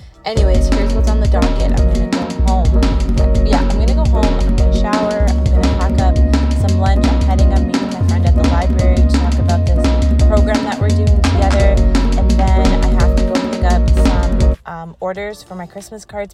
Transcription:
0.35 808-style bass F#1, grand piano F#3 C#4 A#4 D#5, kick, closed hi-hat
0.54 kick, closed hi-hat, high conga
0.72 snare, closed hi-hat
0.81 high conga
0.90 closed hi-hat
0.99 808-style bass A#1
1.07 closed hi-hat, high conga
1.25 kick, closed hi-hat
1.32 grand piano F#3 C#4 A#4 D#5, high conga
1.42 808-style bass D#1, snare, closed hi-hat
1.60 808-style bass F#1, closed hi-hat
1.69 high conga
1.76 grand piano F#3 C#4 A#4 D#5, kick, closed hi-hat
1.95 closed hi-hat, high conga
2.13 snare, closed hi-hat
2.22 high conga
2.30 closed hi-hat
2.39 808-style bass A#1
2.47 closed hi-hat, high conga
2.65 808-style bass G#1, kick, closed hi-hat
2.72 grand piano F#3 C#4 A#4 D#5, high conga
2.82 808-style bass F#1, snare, closed hi-hat
2.92 kick
3.00 closed hi-hat
3.09 high conga
3.16 808-style bass F#1, grand piano F#3 C#4 A#4 D#5, kick, closed hi-hat
3.35 kick, closed hi-hat, high conga
3.53 snare, closed hi-hat
3.62 high conga
3.70 closed hi-hat
3.79 808-style bass A#1
3.88 closed hi-hat, high conga
4.05 kick, closed hi-hat
4.13 grand piano F#3 C#4 A#4 D#5, high conga
4.23 808-style bass D#1, snare, closed hi-hat
4.40 808-style bass F#1, closed hi-hat
4.49 high conga
4.56 grand piano F#3 C#4 A#4 D#5, kick, closed hi-hat
4.75 closed hi-hat, high conga
4.93 snare, closed hi-hat
5.03 high conga
5.11 closed hi-hat
5.20 808-style bass A#1
5.27 808-style bass C#2, closed hi-hat, high conga
5.46 808-style bass C#2, kick, closed hi-hat
5.53 grand piano F#3 C#4 A#4 D#5, high conga
5.63 snare, closed hi-hat
5.72 kick
5.81 closed hi-hat
5.90 high conga
5.97 808-style bass C#2, grand piano C#3 B3 F4 D#5, kick, closed hi-hat
6.16 kick, closed hi-hat, high conga
6.34 snare, closed hi-hat
6.43 high conga
6.51 closed hi-hat
6.60 808-style bass F2
6.68 closed hi-hat, high conga
6.86 kick, closed hi-hat
6.94 grand piano C#3 B3 F4 D#5, high conga
7.04 808-style bass B1, snare, closed hi-hat
7.21 808-style bass C#2, closed hi-hat
7.31 high conga
7.37 grand piano C#3 B3 F4 D#5, kick, closed hi-hat
7.56 closed hi-hat, high conga
7.74 snare, closed hi-hat
7.83 high conga
7.91 closed hi-hat
8.01 808-style bass F2
8.08 closed hi-hat, high conga
8.27 808-style bass D#2, kick, closed hi-hat
8.34 grand piano C#3 B3 F4 D#5, high conga
8.44 808-style bass C#2, snare, closed hi-hat
8.53 kick
8.62 closed hi-hat
8.70 high conga
8.77 808-style bass C#2, grand piano C#3 B3 F4 D#5, kick, closed hi-hat
8.97 kick, closed hi-hat, high conga
9.14 snare, closed hi-hat
9.24 high conga
9.32 closed hi-hat
9.41 808-style bass F2
9.49 closed hi-hat, high conga
9.67 kick, closed hi-hat
9.74 grand piano C#3 B3 F4 D#5, high conga
9.84 808-style bass B1, snare, closed hi-hat
10.02 808-style bass C#2, closed hi-hat
10.11 high conga
10.18 grand piano C#3 B3 F4 D#5, kick, closed hi-hat
10.37 kick, closed hi-hat, high conga
10.55 snare, closed hi-hat
10.63 high conga
10.72 closed hi-hat
10.81 808-style bass F2
10.89 closed hi-hat, high conga
11.07 808-style bass D#2, kick, closed hi-hat
11.16 high conga
11.25 808-style bass F2, snare, clap, closed hi-hat
11.33 grand piano C#3 B3 F4 F5, kick
11.42 808-style bass C#2, closed hi-hat
11.51 clap, high conga
11.58 808-style bass F#1, grand piano F#3 C#4 A#4 D#5, kick, closed hi-hat
11.77 kick, closed hi-hat, high conga
11.95 snare, closed hi-hat
12.05 high conga
12.12 closed hi-hat
12.22 808-style bass A#1
12.29 closed hi-hat, high conga
12.39 snare
12.48 kick, closed hi-hat
12.55 grand piano F#3 C#4 A#4 D#5, high conga
12.65 808-style bass D#1, snare, closed hi-hat
12.82 808-style bass F#1, closed hi-hat
12.92 high conga
12.99 grand piano F#3 C#4 A#4 D#5, kick, closed hi-hat
13.17 snare, closed hi-hat, high conga
13.35 snare, closed hi-hat
13.44 high conga
13.53 snare, closed hi-hat
13.62 808-style bass A#1
13.70 closed hi-hat, high conga
13.88 808-style bass G#1, kick, closed hi-hat
13.95 grand piano F#3 C#4 A#4 D#5, snare, high conga
14.05 808-style bass F#1, snare, closed hi-hat
14.15 kick
14.23 closed hi-hat
14.32 high conga
14.39 808-style bass F#1, grand piano F#3 C#4 A#4 D#5, kick, closed hi-hat

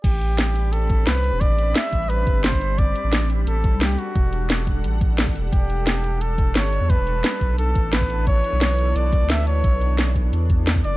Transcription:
0.04 sub bass A1, analog synth pad G3 C4 D4 B5, flugelhorn G4, kick, closed hi-hat, crash
0.21 closed hi-hat
0.38 snare, closed hi-hat
0.56 closed hi-hat
0.73 flugelhorn A4, closed hi-hat
0.90 kick, closed hi-hat
1.07 sub bass C2, flugelhorn B4, snare, closed hi-hat
1.24 closed hi-hat
1.32 sub bass E1
1.41 flugelhorn D5, kick, closed hi-hat
1.49 sub bass A1
1.58 closed hi-hat
1.75 flugelhorn E5, snare, closed hi-hat
1.93 sub bass A1, kick, closed hi-hat
2.09 flugelhorn B4, closed hi-hat
2.27 sub bass G1, kick, closed hi-hat
2.44 flugelhorn C5, snare, closed hi-hat
2.53 kick
2.61 closed hi-hat
2.78 flugelhorn D5, kick, closed hi-hat
2.96 closed hi-hat
3.04 sub bass A1
3.13 snare, closed hi-hat
3.30 closed hi-hat
3.47 sub bass A1, flugelhorn A4, closed hi-hat
3.64 kick, closed hi-hat
3.73 sub bass C2
3.81 flugelhorn G4, snare, closed hi-hat
3.98 analog synth pad D4 A4 F#5, flugelhorn F#4, closed hi-hat
4.16 sub bass E1, kick, closed hi-hat
4.33 closed hi-hat
4.50 snare, closed hi-hat
4.67 kick, closed hi-hat
4.84 sub bass A1, closed hi-hat
5.01 kick, closed hi-hat
5.18 snare, closed hi-hat
5.27 kick
5.35 sub bass E1, closed hi-hat
5.53 sub bass E1, flugelhorn G4, kick, closed hi-hat
5.70 closed hi-hat
5.87 snare, closed hi-hat
6.04 closed hi-hat
6.21 flugelhorn A4, closed hi-hat
6.38 kick, closed hi-hat
6.55 sub bass G1, flugelhorn C#5, snare, closed hi-hat
6.73 closed hi-hat
6.81 sub bass E2
6.90 flugelhorn B4, kick, closed hi-hat
6.98 sub bass E1
7.07 closed hi-hat
7.24 snare, closed hi-hat
7.41 sub bass B1, analog synth pad E3 B3, kick, closed hi-hat
7.58 flugelhorn A4, closed hi-hat
7.75 sub bass A1, kick, closed hi-hat
7.93 flugelhorn B4, snare, closed hi-hat
8.01 kick
8.10 closed hi-hat
8.27 flugelhorn C#5, kick, closed hi-hat
8.44 closed hi-hat
8.53 sub bass B1
8.61 snare, closed hi-hat
8.79 closed hi-hat
8.96 sub bass B1, flugelhorn D5, closed hi-hat
9.13 kick, closed hi-hat
9.21 sub bass D2
9.30 flugelhorn E5, snare, closed hi-hat
9.47 flugelhorn C#5, closed hi-hat
9.64 sub bass B1, kick, closed hi-hat
9.81 closed hi-hat
9.99 snare, closed hi-hat
10.15 kick, closed hi-hat
10.33 sub bass E2, closed hi-hat
10.50 kick, closed hi-hat
10.67 snare, closed hi-hat
10.75 kick
10.84 sub bass F#1, flugelhorn D5, closed hi-hat

